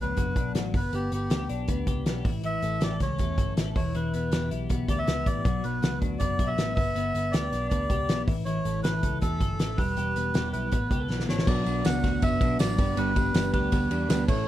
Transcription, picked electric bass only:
0.00 D2
0.18 F#1
0.36 B1
0.55 A1
0.74 G1
0.93 G1
1.12 G1
1.30 D2
1.49 B1
1.68 D2
1.87 C#2
2.06 B1
2.25 A1
2.63 A1
2.81 A1
3.00 C#2
3.19 E2
3.38 G1
3.57 A1
3.76 E1
3.95 E1
4.14 E1
4.32 E1
4.51 B1
4.70 B1
4.88 D2
5.07 C#2
5.27 A1
5.45 B1
5.64 B1
5.83 C#2
6.02 D2
6.21 F#1
6.39 B1
6.58 A1
6.77 G1
6.95 G1
7.15 G1
7.33 D2
7.52 B1
7.72 D2
7.90 C#2
8.09 B1
8.28 A1
8.65 A1
8.84 A1
9.03 C#2
9.22 E2
9.40 G1
9.59 A1
9.78 E1
9.97 E1
10.16 E1
10.34 E1
10.53 B1
10.72 A1
10.91 C#2
11.10 B1
11.28 A1
11.47 B1
11.66 B1
11.85 C#2
12.04 D2
12.23 F#1
12.41 B1
12.60 A1
12.79 G1
12.97 G1
13.34 G1
13.54 D2
13.72 D2
13.91 E2
14.09 D2
14.29 A1

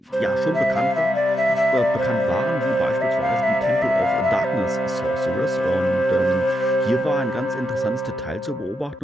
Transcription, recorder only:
0.13 C5
0.55 E5
0.75 F5
0.95 E5
1.15 D5
1.37 E5
1.56 E5
1.78 D5
1.98 C5
2.60 C5
3.01 E5
3.21 F5
3.43 E5
3.62 D5
3.82 E5
4.02 F5
4.23 E5
4.44 C5
5.03 C5

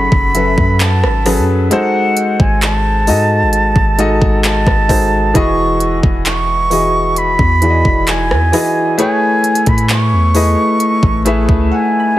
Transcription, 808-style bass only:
0.12 F#1
0.58 F#2
1.04 G#1
1.38 F#2
2.40 G#1
3.08 G#2
3.42 G#1
3.76 G#1
4.22 G#1
4.67 G#1
5.35 E1
6.04 E1
7.39 E2
7.85 E1
8.31 E2
9.67 A2
10.12 E2
11.03 A1
11.49 C#2

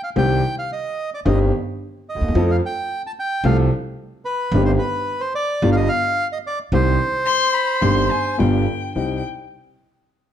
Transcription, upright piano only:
0.16 C2 C3 D#3 G3 C4 G4
1.25 G1 G2 D#3 G3 C4 G4
2.16 D2
2.23 D#2
2.28 E2
2.35 F2 F3 A3 C4 A4
3.45 C2 C3 F3 A3 C4 A4
4.54 G1 G2 D#3 G3 C4 G4
5.62 G1 G2 D3 G3 B3 F4
6.73 C2 C3 D#3 G3 C4 G4
7.81 G1 G2 D#3 G3 C4 G4
8.38 G1 G2 D3 G3 B3 F4
8.95 C2 G3 C4 D#4

